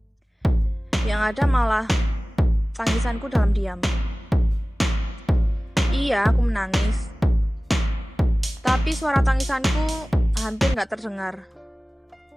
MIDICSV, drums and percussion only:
0, 0, Header, 1, 2, 480
1, 0, Start_track
1, 0, Tempo, 483871
1, 445, Time_signature, 4, 2, 24, 8
1, 10659, End_track
2, 0, Start_track
2, 0, Title_t, "Drums"
2, 445, Note_on_c, 9, 36, 101
2, 544, Note_off_c, 9, 36, 0
2, 922, Note_on_c, 9, 38, 108
2, 925, Note_on_c, 9, 36, 99
2, 1022, Note_off_c, 9, 38, 0
2, 1024, Note_off_c, 9, 36, 0
2, 1405, Note_on_c, 9, 36, 110
2, 1504, Note_off_c, 9, 36, 0
2, 1881, Note_on_c, 9, 38, 110
2, 1885, Note_on_c, 9, 36, 97
2, 1980, Note_off_c, 9, 38, 0
2, 1984, Note_off_c, 9, 36, 0
2, 2365, Note_on_c, 9, 36, 113
2, 2464, Note_off_c, 9, 36, 0
2, 2843, Note_on_c, 9, 38, 112
2, 2845, Note_on_c, 9, 36, 96
2, 2942, Note_off_c, 9, 38, 0
2, 2944, Note_off_c, 9, 36, 0
2, 3325, Note_on_c, 9, 36, 115
2, 3425, Note_off_c, 9, 36, 0
2, 3803, Note_on_c, 9, 38, 111
2, 3806, Note_on_c, 9, 36, 99
2, 3902, Note_off_c, 9, 38, 0
2, 3905, Note_off_c, 9, 36, 0
2, 4285, Note_on_c, 9, 36, 116
2, 4384, Note_off_c, 9, 36, 0
2, 4763, Note_on_c, 9, 38, 110
2, 4765, Note_on_c, 9, 36, 103
2, 4862, Note_off_c, 9, 38, 0
2, 4864, Note_off_c, 9, 36, 0
2, 5245, Note_on_c, 9, 36, 114
2, 5344, Note_off_c, 9, 36, 0
2, 5721, Note_on_c, 9, 38, 107
2, 5725, Note_on_c, 9, 36, 100
2, 5820, Note_off_c, 9, 38, 0
2, 5824, Note_off_c, 9, 36, 0
2, 6206, Note_on_c, 9, 36, 117
2, 6305, Note_off_c, 9, 36, 0
2, 6682, Note_on_c, 9, 38, 106
2, 6686, Note_on_c, 9, 36, 102
2, 6781, Note_off_c, 9, 38, 0
2, 6785, Note_off_c, 9, 36, 0
2, 7166, Note_on_c, 9, 36, 109
2, 7265, Note_off_c, 9, 36, 0
2, 7644, Note_on_c, 9, 38, 104
2, 7646, Note_on_c, 9, 36, 100
2, 7743, Note_off_c, 9, 38, 0
2, 7745, Note_off_c, 9, 36, 0
2, 8126, Note_on_c, 9, 36, 102
2, 8225, Note_off_c, 9, 36, 0
2, 8258, Note_on_c, 9, 82, 30
2, 8357, Note_off_c, 9, 82, 0
2, 8366, Note_on_c, 9, 46, 101
2, 8465, Note_off_c, 9, 46, 0
2, 8497, Note_on_c, 9, 82, 77
2, 8596, Note_off_c, 9, 82, 0
2, 8604, Note_on_c, 9, 38, 98
2, 8606, Note_on_c, 9, 36, 98
2, 8703, Note_off_c, 9, 38, 0
2, 8705, Note_off_c, 9, 36, 0
2, 8846, Note_on_c, 9, 46, 89
2, 8945, Note_off_c, 9, 46, 0
2, 8968, Note_on_c, 9, 82, 78
2, 9067, Note_off_c, 9, 82, 0
2, 9086, Note_on_c, 9, 36, 111
2, 9185, Note_off_c, 9, 36, 0
2, 9209, Note_on_c, 9, 82, 35
2, 9308, Note_off_c, 9, 82, 0
2, 9327, Note_on_c, 9, 46, 93
2, 9426, Note_off_c, 9, 46, 0
2, 9453, Note_on_c, 9, 82, 68
2, 9552, Note_off_c, 9, 82, 0
2, 9566, Note_on_c, 9, 36, 96
2, 9566, Note_on_c, 9, 38, 107
2, 9665, Note_off_c, 9, 38, 0
2, 9666, Note_off_c, 9, 36, 0
2, 9808, Note_on_c, 9, 46, 85
2, 9907, Note_off_c, 9, 46, 0
2, 9931, Note_on_c, 9, 82, 73
2, 10030, Note_off_c, 9, 82, 0
2, 10047, Note_on_c, 9, 36, 99
2, 10146, Note_off_c, 9, 36, 0
2, 10169, Note_on_c, 9, 82, 30
2, 10268, Note_off_c, 9, 82, 0
2, 10287, Note_on_c, 9, 46, 97
2, 10386, Note_off_c, 9, 46, 0
2, 10423, Note_on_c, 9, 82, 83
2, 10522, Note_off_c, 9, 82, 0
2, 10525, Note_on_c, 9, 38, 102
2, 10526, Note_on_c, 9, 36, 91
2, 10625, Note_off_c, 9, 36, 0
2, 10625, Note_off_c, 9, 38, 0
2, 10659, End_track
0, 0, End_of_file